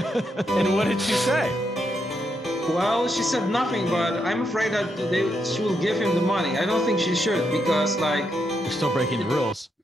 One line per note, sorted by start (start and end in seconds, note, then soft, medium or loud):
0.00 0.29 C3 soft
0.00 0.44 C4 soft
0.48 0.93 G2 soft
0.48 1.72 D4 soft
0.48 0.64 B4 medium
0.65 0.80 G4 medium
0.80 1.11 A4 medium
1.11 1.58 B2 soft
1.11 1.27 B4 medium
1.27 1.43 C5 medium
1.44 1.71 B4 medium
1.76 2.00 C3 soft
1.76 3.12 C4 soft
1.76 1.93 D5 medium
1.94 2.10 C5 soft
2.10 2.35 D3 soft
2.10 2.39 A4 medium
2.45 2.70 E3 soft
2.45 2.62 G4 soft
2.63 2.80 F#4 soft
2.81 3.06 C3 soft
2.81 3.11 E4 medium
3.16 3.42 D3 soft
3.16 3.90 E4 medium
3.53 3.70 C3 soft
3.70 3.88 B2 soft
3.86 4.39 A2 soft
3.86 5.41 D4 soft
4.61 4.78 D3 soft
4.80 4.97 C3 soft
4.97 5.15 B2 soft
5.16 5.33 A2 soft
5.32 5.50 B2 soft
5.51 5.68 C3 soft
5.69 5.86 D3 soft
5.88 6.04 E3 soft
6.05 6.29 G3 soft
6.05 6.54 B4 medium
6.37 6.61 F#3 soft
6.54 6.70 A4 medium
6.70 6.93 E3 soft
6.70 7.19 B4 medium
7.00 7.24 D3 soft
7.17 7.34 C5 medium
7.34 7.57 B2 soft
7.34 7.51 D5 medium
7.51 7.67 C5 medium
7.66 7.90 G3 soft
7.66 7.99 B4 medium
7.98 8.22 F#3 soft
7.98 8.41 A4 medium
8.32 8.56 E3 medium
8.49 8.66 G4 medium
8.65 8.89 D3 soft
8.65 8.82 A4 medium
8.82 8.99 B4 medium
8.99 9.23 C3 soft
8.99 9.27 C5 medium
9.30 9.53 E3 soft
9.30 9.53 B4 medium